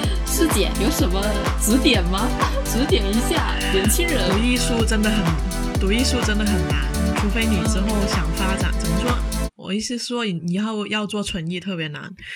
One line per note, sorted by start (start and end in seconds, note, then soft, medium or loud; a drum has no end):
0.00 1.92 E3 medium
0.00 1.90 A3 medium
0.00 0.36 A3 medium
0.00 1.92 C4 loud
0.00 0.36 C4 medium
0.00 0.36 E4 medium
0.00 0.36 C5 medium
0.00 0.36 E5 medium
0.00 kick loud
0.00 closed hi-hat medium
0.00 ride medium
0.00 tambourine soft
0.15 closed hi-hat soft
0.15 tambourine soft
0.27 0.44 A1 loud
0.27 open hi-hat loud
0.27 tambourine medium
0.39 0.72 A3 medium
0.39 0.72 C4 medium
0.39 0.72 E4 medium
0.39 0.72 C5 medium
0.39 0.72 E5 medium
0.39 closed hi-hat soft
0.39 tambourine soft
0.51 kick loud
0.51 clap loud
0.51 closed hi-hat medium
0.51 ride medium
0.51 tambourine soft
0.63 closed hi-hat soft
0.63 tambourine soft
0.75 0.92 A1 medium
0.75 1.08 A3 medium
0.75 1.08 C4 medium
0.75 1.08 E4 medium
0.75 1.08 C5 medium
0.75 1.08 E5 medium
0.75 open hi-hat loud
0.75 tambourine medium
0.87 closed hi-hat soft
0.87 tambourine soft
0.99 kick loud
0.99 closed hi-hat medium
0.99 ride medium
0.99 tambourine soft
1.11 1.43 A3 medium
1.11 1.43 C4 medium
1.11 1.43 E4 medium
1.11 1.43 C5 medium
1.11 1.43 E5 medium
1.11 closed hi-hat soft
1.11 tambourine soft
1.22 1.39 A1 medium
1.22 open hi-hat loud
1.22 tambourine medium
1.34 closed hi-hat soft
1.34 tambourine soft
1.46 1.91 A3 medium
1.46 1.91 C4 medium
1.46 1.91 E4 medium
1.46 1.91 C5 medium
1.46 1.91 E5 loud
1.46 kick loud
1.46 clap loud
1.46 closed hi-hat medium
1.46 ride medium
1.46 tambourine soft
1.58 closed hi-hat soft
1.58 tambourine soft
1.70 1.87 A1 medium
1.70 open hi-hat loud
1.70 tambourine medium
1.82 closed hi-hat soft
1.82 tambourine soft
1.94 3.83 D3 medium
1.94 5.71 G3 medium
1.94 2.27 B3 medium
1.94 5.71 B3 loud
1.94 2.27 D4 medium
1.94 2.27 G4 medium
1.94 2.27 D5 medium
1.94 2.27 G5 medium
1.94 kick loud
1.94 closed hi-hat medium
1.94 ride medium
1.94 tambourine soft
2.06 closed hi-hat soft
2.06 tambourine soft
2.18 2.35 G1 loud
2.18 open hi-hat loud
2.18 tambourine medium
2.30 2.62 B3 medium
2.30 2.62 D4 medium
2.30 2.62 G4 medium
2.30 2.62 D5 medium
2.30 2.62 G5 medium
2.30 closed hi-hat soft
2.30 tambourine soft
2.41 kick loud
2.41 clap loud
2.41 closed hi-hat medium
2.41 ride medium
2.41 tambourine soft
2.54 closed hi-hat soft
2.54 tambourine soft
2.65 2.82 G1 medium
2.65 2.98 B3 medium
2.65 2.98 D4 medium
2.65 2.98 G4 medium
2.65 2.98 D5 medium
2.65 2.98 G5 medium
2.65 open hi-hat loud
2.65 tambourine medium
2.77 closed hi-hat soft
2.77 tambourine soft
2.89 kick loud
2.89 closed hi-hat medium
2.89 ride medium
2.89 tambourine soft
3.01 3.34 B3 medium
3.01 3.34 D4 medium
3.01 3.34 G4 medium
3.01 3.34 D5 medium
3.01 3.34 G5 medium
3.01 closed hi-hat soft
3.01 tambourine soft
3.13 3.30 G1 medium
3.13 open hi-hat loud
3.13 tambourine medium
3.25 closed hi-hat soft
3.25 tambourine soft
3.37 3.81 B3 medium
3.37 3.81 D4 medium
3.37 3.81 G4 medium
3.37 3.81 D5 medium
3.37 3.81 G5 medium
3.37 kick loud
3.37 clap loud
3.37 closed hi-hat medium
3.37 ride medium
3.37 tambourine soft
3.49 closed hi-hat soft
3.49 tambourine soft
3.61 3.77 G1 medium
3.61 open hi-hat loud
3.61 tambourine medium
3.73 closed hi-hat soft
3.73 tambourine soft
3.84 5.73 E3 medium
3.84 4.17 B3 medium
3.84 4.17 E4 medium
3.84 4.17 G4 medium
3.84 4.17 E5 medium
3.84 4.17 G5 medium
3.84 kick loud
3.84 closed hi-hat medium
3.84 ride medium
3.84 tambourine soft
3.96 closed hi-hat soft
3.96 tambourine soft
4.08 4.25 E1 loud
4.08 open hi-hat loud
4.08 tambourine medium
4.20 4.53 B3 medium
4.20 4.53 E4 medium
4.20 4.53 G4 medium
4.20 4.53 E5 medium
4.20 4.53 G5 medium
4.20 closed hi-hat soft
4.20 tambourine soft
4.32 kick loud
4.32 clap loud
4.32 closed hi-hat medium
4.32 ride medium
4.32 tambourine soft
4.44 closed hi-hat soft
4.44 tambourine soft
4.56 4.73 E1 medium
4.56 4.89 B3 medium
4.56 4.89 E4 medium
4.56 4.89 G4 medium
4.56 4.89 E5 medium
4.56 4.89 G5 medium
4.56 open hi-hat loud
4.56 tambourine medium
4.68 closed hi-hat soft
4.68 tambourine soft
4.80 kick loud
4.80 closed hi-hat medium
4.80 ride medium
4.80 tambourine soft
4.91 5.24 B3 medium
4.91 5.24 E4 medium
4.91 5.24 G4 medium
4.91 5.24 E5 medium
4.91 5.24 G5 medium
4.91 closed hi-hat soft
4.91 tambourine soft
5.03 5.20 E1 medium
5.03 open hi-hat loud
5.03 tambourine medium
5.15 closed hi-hat soft
5.15 tambourine soft
5.27 5.72 B3 loud
5.27 5.72 E4 medium
5.27 5.72 G4 medium
5.27 5.72 E5 medium
5.27 5.72 F#5 loud
5.27 kick loud
5.27 clap loud
5.27 closed hi-hat medium
5.27 ride medium
5.27 tambourine soft
5.39 closed hi-hat soft
5.39 tambourine soft
5.51 5.68 E1 medium
5.51 open hi-hat loud
5.51 tambourine medium
5.63 closed hi-hat soft
5.63 tambourine soft
5.75 7.63 D3 medium
5.75 7.63 F#3 medium
5.75 9.50 A3 medium
5.75 6.08 A3 medium
5.75 6.08 D4 medium
5.75 6.08 F#4 medium
5.75 6.08 D5 medium
5.75 6.08 F#5 medium
5.75 kick loud
5.75 closed hi-hat medium
5.75 ride medium
5.75 tambourine soft
5.87 closed hi-hat soft
5.87 tambourine soft
5.99 6.15 D2 loud
5.99 open hi-hat loud
5.99 tambourine medium
6.11 6.43 A3 medium
6.11 6.43 D4 medium
6.11 6.43 F#4 medium
6.11 6.43 D5 medium
6.11 6.43 F#5 medium
6.11 closed hi-hat soft
6.11 tambourine soft
6.22 kick loud
6.22 clap loud
6.22 closed hi-hat medium
6.22 ride medium
6.22 tambourine soft
6.34 closed hi-hat soft
6.34 tambourine soft
6.46 6.63 D2 medium
6.46 6.79 A3 medium
6.46 6.79 D4 medium
6.46 6.79 F#4 medium
6.46 6.79 D5 medium
6.46 6.79 F#5 medium
6.46 open hi-hat loud
6.46 tambourine medium
6.58 closed hi-hat soft
6.58 tambourine soft
6.70 kick loud
6.70 closed hi-hat medium
6.70 ride medium
6.70 tambourine soft
6.82 7.15 A3 medium
6.82 7.15 D4 medium
6.82 7.15 F#4 medium
6.82 7.15 D5 medium
6.82 7.15 F#5 medium
6.82 closed hi-hat soft
6.82 tambourine soft
6.94 7.11 D2 medium
6.94 open hi-hat loud
6.94 tambourine medium
7.06 closed hi-hat soft
7.06 tambourine soft
7.17 7.62 A3 medium
7.17 7.62 D4 medium
7.17 7.62 F#4 medium
7.17 7.62 D5 medium
7.17 7.62 F#5 medium
7.17 kick loud
7.17 clap loud
7.17 closed hi-hat medium
7.17 ride medium
7.17 tambourine soft
7.30 closed hi-hat soft
7.30 tambourine soft
7.41 7.58 D2 medium
7.41 open hi-hat loud
7.41 tambourine medium
7.53 closed hi-hat soft
7.53 tambourine soft
7.65 9.50 C3 medium
7.65 9.50 E3 medium
7.65 7.98 A3 medium
7.65 7.98 C4 medium
7.65 7.98 E4 medium
7.65 7.98 C5 medium
7.65 7.98 E5 medium
7.65 kick loud
7.65 closed hi-hat medium
7.65 ride medium
7.65 tambourine soft
7.77 closed hi-hat soft
7.77 tambourine soft
7.89 8.06 A1 loud
7.89 open hi-hat loud
7.89 tambourine medium
8.01 8.34 A3 medium
8.01 8.34 C4 medium
8.01 8.34 E4 medium
8.01 8.34 C5 medium
8.01 8.34 E5 medium
8.01 closed hi-hat soft
8.01 tambourine soft
8.13 kick loud
8.13 clap loud
8.13 closed hi-hat medium
8.13 ride medium
8.13 tambourine soft
8.25 closed hi-hat soft
8.25 tambourine soft
8.37 8.54 A1 loud
8.37 8.70 A3 medium
8.37 8.70 C4 medium
8.37 8.70 E4 medium
8.37 8.70 C5 medium
8.37 8.70 E5 medium
8.37 open hi-hat loud
8.37 tambourine medium
8.49 closed hi-hat soft
8.49 tambourine soft
8.61 kick loud
8.61 closed hi-hat medium
8.61 ride medium
8.61 tambourine soft
8.72 9.05 A3 medium
8.72 9.05 C4 medium
8.72 9.05 E4 medium
8.72 9.05 C5 medium
8.72 9.05 E5 medium
8.72 closed hi-hat soft
8.72 tambourine soft
8.84 9.01 A1 medium
8.84 open hi-hat loud
8.84 tambourine medium
8.96 closed hi-hat soft
8.96 tambourine soft
9.08 9.50 A3 medium
9.08 9.50 C4 medium
9.08 9.50 E4 medium
9.08 9.50 C5 medium
9.08 9.50 E5 loud
9.08 kick loud
9.08 clap loud
9.08 closed hi-hat medium
9.08 ride medium
9.08 tambourine soft
9.20 closed hi-hat soft
9.20 tambourine soft
9.32 9.49 A1 medium
9.32 open hi-hat loud
9.32 tambourine medium
9.44 closed hi-hat soft
9.44 tambourine soft